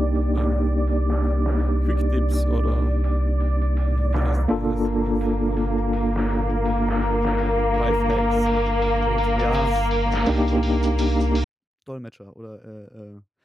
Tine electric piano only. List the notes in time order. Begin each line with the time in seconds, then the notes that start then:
Already playing: A#3 D4 D#4 G4
4.48 A#3 D4 F4 A4
10.27 A#3 D4 D#4 G4